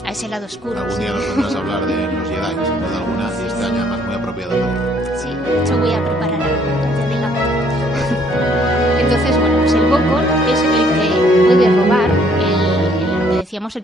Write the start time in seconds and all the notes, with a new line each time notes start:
Already playing: B2 F#3 B3 D#4 F#4 D#5
0.03 B2 D#4 F#4
0.14 B1 B2 F#4
0.26 B2 F#4 B4
0.51 B2 F#4
0.63 B1 G#2 B2 B3 B4
0.88 F#3
1.36 C#2 C#3 C#4 F#4 C#5
1.59 D#2 D#3 D#4 B4 D#5
1.84 F#3
2.09 D#4
2.32 E2 E3 E4 F#4 E5
2.56 D#2 A#2 D#3 D#4 A#4 D#5
2.80 C#2 C#3 F#3 C#4 C#5
3.05 A#1 A#2 A#3 F#4 A#4
3.54 A#2 D#5
3.78 F#3
4.02 F#4 C#5
4.26 C#4
4.49 B1 B2 D#3 B3 F#4 B4 D#5 F#5
4.73 F#3 D#5
4.97 G#3 F#4 G#5
5.21 C#3 C#4 D#4 C#5 F#5
5.45 F#1 D#3 B3 D#4 F#4 G#4 B4 D#5 F#5
5.68 F#3 E5
5.92 F#3 F#4 D#5
6.15 E3 D#4 E4 E5
6.40 C#2 C#3 D#3 D#4 A#4 C#5 D#5 E5 G#5
6.63 C#3 C#4 C#5
6.87 A#2 D#3 A#3 A#4 C#5
7.10 C#3 C#5
7.35 C#2 C#3 A#4 E5
7.59 C#4 D#5
7.81 E3 A#4 C#5
8.07 C#5
8.28 D#2 B2 D#3 F#3 B3 D#4 G#4 B4 F#5
8.41 F#4 D#5 B5
8.52 B3 D#4 B4 F#5
8.64 F#4 D#5 B5
8.75 G#3 D#4 B4 D#5 F#5
8.88 F#4 D#5 B5
8.99 C#3 C#4 D#4 B4 C#5 F#5
9.10 F#4 D#5 B5
9.22 D#3 F#3 D#4 B4 D#5 F#5
9.34 F#4 D#5 B5
9.45 F#3 D#4 B4 F#5
9.58 F#4 D#5 B5
9.69 G#3 D#4 F#4 B4 D#5 F#5
9.82 F#4 D#5 B5
9.93 E3 D#4 E4 B4 C#5 E5 F#5
10.05 F#4 D#5 B5
10.16 D#3 G3 D#4 G4 C#5 D#5 G5
10.28 A#4 D#5 A#5
10.40 A#3 G4 B4 C#5 G5
10.51 A#4 D#5 A#5
10.63 G4 A#4 C#5 G5
10.75 A#4 D#5 A#5
10.87 E3 E4 G4 A#4 C#5 E5 G5
10.99 A#4 D#5 A#5
11.10 E2 E3 F#3 E4 F#4 B4 C#5 F#5 G#5 B5
11.23 G#4 E5 G#5
11.34 G#3 E4 B4 G#5 B5
11.46 G#4 E5 G#5
11.57 E3 E4 B4 C#5 G#5 B5
11.70 G#4 E5 G#5
11.81 G#3 E4 G#4 B4 G#5 B5
11.93 G#4 E5 G#5
12.05 F#2 D#3 F#3 C#4 D#4 A#4 D#5 F#5
12.17 F#4 C#5 A#5
12.28 C#4 G#4 A#4 F#5
12.41 F#4 C#5 A#5
12.53 A#3 C#4 A#4 F#5
12.64 F#4 C#5 A#5
12.77 E3 G#3 C#4 E4 A#4 C#5 E5 F#5
12.88 F#4 C#5 A#5
13.00 D#2 D#3 F#3 D#4 F#4 B4 F#5
13.12 F#4 D#5 B5
13.24 D#4 B4 E5 F#5
13.36 F#4 D#5 B5